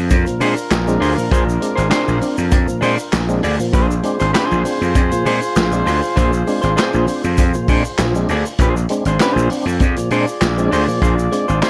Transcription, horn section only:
0.10 3.40 D4 medium
0.10 3.39 F4 medium
0.10 3.39 A#4 medium
3.74 8.25 F4 loud
3.74 8.25 G#4 loud
3.74 8.25 C5 loud
9.80 11.70 F4 medium
9.80 11.70 G#4 medium
9.80 11.70 D5 medium

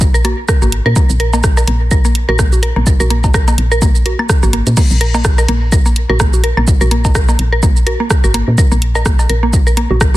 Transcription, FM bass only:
0.00 0.35 A#1 medium
0.62 0.81 G#1 medium
0.86 0.94 A#2 medium
1.10 1.65 A#1 loud
1.68 2.25 A#1 medium
2.29 2.73 A#1 medium
2.76 2.96 A#1 medium
3.00 3.55 A#1 loud
3.58 4.16 A#1 medium
4.43 4.62 G#1 medium
4.67 4.75 A#2 loud
4.91 5.46 A#1 loud
5.49 6.06 A#1 medium
6.10 6.54 A#1 medium
6.57 6.77 A#1 medium
6.81 7.36 A#1 loud
7.39 7.97 A#1 medium
8.24 8.43 G#1 medium
8.48 8.56 A#2 medium
8.72 9.27 A#1 loud
9.30 9.87 A#1 medium
9.91 10.16 A#1 medium

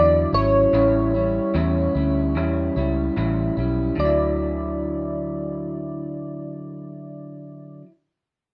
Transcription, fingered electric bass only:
0.00 0.25 E2 medium
0.33 0.65 G#1 medium
0.73 1.38 A1 medium
1.55 1.87 E2 medium
1.95 2.37 D2 medium
2.37 2.69 E2 medium
2.76 3.09 C#2 medium
3.17 3.49 A1 medium
3.57 3.90 B1 medium
3.98 7.80 D2 medium

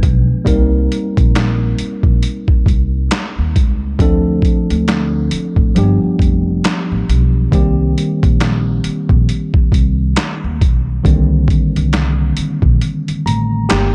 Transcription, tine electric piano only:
0.00 0.48 F3 medium
0.00 0.48 G#3 soft
0.00 0.48 B3 medium
0.00 0.48 D4 medium
0.00 0.48 B4 medium
0.45 3.94 G3 medium
0.45 3.95 A#3 medium
0.45 3.95 C4 medium
0.45 3.95 D#4 medium
0.45 3.96 A#4 medium
3.99 5.72 F3 medium
3.99 5.72 A3 medium
3.99 5.73 C4 medium
3.99 5.73 D4 medium
3.99 5.74 A4 medium
5.75 7.48 F3 medium
5.75 7.49 G3 medium
5.75 5.84 A#3 medium
5.75 7.50 D4 medium
5.75 7.50 G4 medium
5.83 7.53 B3 medium
7.52 11.01 D#3 medium
7.52 11.01 G3 medium
7.52 11.02 A#3 medium
7.52 11.02 C4 medium
7.52 11.03 G4 medium
11.04 13.94 D3 medium
11.04 13.94 D#3 medium
11.04 13.94 G3 medium
11.04 13.70 A#3 medium
11.04 13.94 C4 medium
13.26 13.67 A#5 medium
13.69 13.94 A#3 medium
13.69 13.94 G4 medium
13.69 13.94 G5 medium

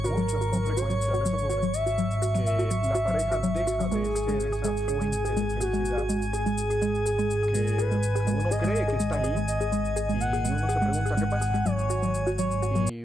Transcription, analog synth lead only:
0.04 0.78 A#4 loud
0.77 1.75 C#5 loud
1.73 2.37 E5 loud
2.46 3.82 E5 loud
3.91 4.55 G#4 loud
4.64 5.51 G#4 loud
5.61 6.24 F#4 loud
6.33 7.80 G#4 loud
7.78 8.42 B4 loud
8.51 9.38 D#5 medium
9.48 10.11 D#5 loud
10.20 11.67 F#5 loud
11.65 12.29 C#5 loud
12.38 12.89 C#5 loud

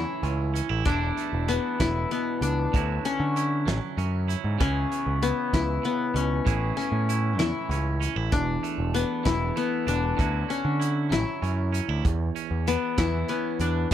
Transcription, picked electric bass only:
0.23 0.60 C#2 loud
0.70 0.82 A1 medium
0.86 1.10 E1 medium
1.33 1.57 E1 medium
1.80 2.04 E1 medium
2.41 2.66 C#2 medium
2.74 2.98 D2 medium
3.20 3.68 D3 medium
3.67 3.79 A1 medium
3.97 4.34 F#2 loud
4.44 4.56 G#2 medium
4.60 4.84 C#2 medium
5.06 5.31 C#2 medium
5.53 5.77 C#2 medium
6.14 6.39 C#2 medium
6.46 6.71 A1 medium
6.92 7.39 A2 medium
7.39 7.51 E2 medium
7.69 8.06 C#2 medium
8.16 8.28 A1 medium
8.32 8.57 E1 loud
8.78 9.03 E1 medium
9.26 9.50 E1 medium
9.87 10.12 E1 medium
10.18 10.43 D2 medium
10.65 11.12 D3 medium
11.11 11.23 A1 medium
11.42 11.79 F#2 loud
11.88 12.01 D2 medium
12.05 12.29 E2 medium
12.51 12.75 E2 medium
12.98 13.22 E2 medium
13.60 13.84 E2 medium

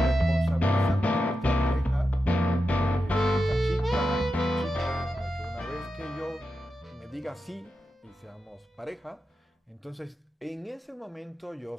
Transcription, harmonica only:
0.00 0.45 E5 medium
3.14 3.77 A4 medium
3.83 4.32 B4 loud
4.38 4.66 B4 medium
4.64 4.77 D5 medium
4.78 4.86 C5 medium
4.78 4.86 D5 medium
4.78 5.02 F5 loud
5.06 5.13 F5 loud
5.14 5.21 E5 medium
5.20 5.59 F5 loud
5.60 6.44 D#5 loud
6.43 6.69 D5 medium
6.70 6.82 D5 loud
6.84 6.90 A4 medium
6.84 6.92 B4 medium
6.84 7.13 D5 medium
7.12 7.26 C5 medium
7.24 7.66 A#4 medium
7.65 8.05 C5 medium
8.03 8.09 A#4 medium
8.03 9.57 B4 medium

